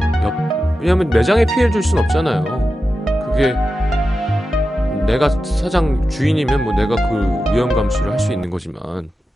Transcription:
Already playing: analog synth pad D#3 F#3 A#3
0.01 analog synth bass D#2, analog polysynth G#5
0.14 analog synth bass D#2, analog polysynth F#5
0.38 analog synth bass D#3
0.50 analog polysynth D#5
0.63 analog synth bass D#2
0.87 analog synth bass D#2
1.12 analog synth bass D#2, analog polysynth F#5
1.36 analog synth bass D#2
1.48 analog polysynth A#5
1.60 analog synth bass D#2
1.85 analog synth bass D#2
1.97 analog synth bass D#2, analog polysynth G#5
2.09 analog synth bass D#2, analog polysynth F#5
2.33 analog synth bass D#3
2.46 analog polysynth D#5
2.58 analog synth bass G#1, analog synth pad D#3 G#3 C4
2.82 analog synth bass G#1
3.07 analog synth bass G#1, analog polysynth D#5
3.31 analog synth bass G#1
3.43 analog polysynth F#5
3.55 analog synth bass G#1
3.80 analog synth bass G#1
3.92 analog synth bass G#1, analog polysynth F5
4.04 analog synth bass G#1
4.28 analog synth bass G#2
4.53 analog synth bass G#1, analog synth pad F#3, analog polysynth D#5
4.77 analog synth bass G#1
5.02 analog synth bass G#1
5.26 analog synth bass G#1
5.50 analog synth bass G#1
5.75 analog synth bass G#1
5.87 analog synth bass G#1
5.99 analog synth bass G#1
6.24 analog synth bass G#2
6.48 analog synth bass G#1, analog synth pad D#3 G#3 C4, analog polysynth G#5
6.72 analog synth bass G#1
6.97 analog synth bass G#1, analog polysynth F5
7.21 analog synth bass G#1
7.46 analog synth bass G#1, analog polysynth D#5
7.70 analog synth bass G#1, analog polysynth C5
7.82 analog synth bass G#1
7.94 analog synth bass G#1, analog polysynth D#5
8.19 analog synth bass G#2

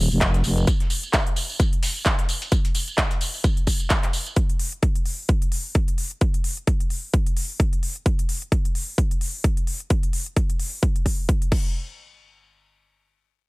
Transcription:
Already playing: downlifter
0.11 fm bass F1, tambourine
0.21 kick, snare, clap, closed hi-hat, tambourine
0.34 snare, closed hi-hat
0.44 fm bass F1, open hi-hat, tambourine
0.57 closed hi-hat, tambourine
0.67 kick, closed hi-hat, tambourine
0.80 snare, closed hi-hat
0.90 open hi-hat, tambourine
1.03 closed hi-hat, tambourine
1.13 kick, snare, clap, closed hi-hat, tambourine
1.27 closed hi-hat
1.36 open hi-hat, tambourine
1.50 tambourine
1.60 kick, closed hi-hat, tambourine
1.73 closed hi-hat
1.83 open hi-hat, tambourine
1.96 tambourine
2.05 kick, snare, clap, closed hi-hat, tambourine
2.19 snare, closed hi-hat
2.29 open hi-hat, tambourine
2.42 closed hi-hat, tambourine
2.52 kick, closed hi-hat, tambourine
2.65 closed hi-hat
2.75 open hi-hat, tambourine
2.88 closed hi-hat, tambourine
2.98 kick, snare, clap, closed hi-hat, tambourine
3.11 closed hi-hat
3.21 open hi-hat, tambourine
3.34 tambourine
3.44 kick, closed hi-hat, tambourine
3.57 closed hi-hat
3.67 kick, open hi-hat, tambourine
3.80 closed hi-hat, tambourine
3.90 kick, snare, clap, closed hi-hat, tambourine
4.03 snare, clap, closed hi-hat
4.13 open hi-hat, tambourine
4.26 closed hi-hat, tambourine
4.36 kick, closed hi-hat
4.50 closed hi-hat
4.59 open hi-hat
4.72 closed hi-hat
4.83 kick, closed hi-hat
4.95 closed hi-hat
5.06 open hi-hat
5.29 kick, closed hi-hat
5.42 closed hi-hat
5.52 open hi-hat
5.75 kick, closed hi-hat
5.88 closed hi-hat
5.98 open hi-hat
6.11 closed hi-hat
6.21 kick, closed hi-hat
6.34 closed hi-hat
6.44 open hi-hat
6.57 closed hi-hat
6.67 kick, closed hi-hat
6.80 closed hi-hat
6.90 open hi-hat
7.13 kick, closed hi-hat
7.26 closed hi-hat
7.37 open hi-hat
7.60 kick, closed hi-hat
7.73 closed hi-hat
7.83 open hi-hat
7.96 closed hi-hat
8.06 kick, closed hi-hat
8.19 closed hi-hat
8.29 open hi-hat
8.42 closed hi-hat
8.52 kick, closed hi-hat
8.65 closed hi-hat
8.75 open hi-hat
8.98 kick, closed hi-hat
9.11 closed hi-hat
9.21 open hi-hat
9.44 kick, closed hi-hat
9.57 closed hi-hat
9.67 open hi-hat
9.80 closed hi-hat
9.90 kick, closed hi-hat
10.03 closed hi-hat
10.13 open hi-hat
10.26 closed hi-hat
10.36 kick, closed hi-hat
10.50 closed hi-hat
10.60 open hi-hat
10.83 kick, closed hi-hat
10.96 closed hi-hat
11.06 kick, open hi-hat
11.29 kick, closed hi-hat
11.42 closed hi-hat
11.52 kick, crash

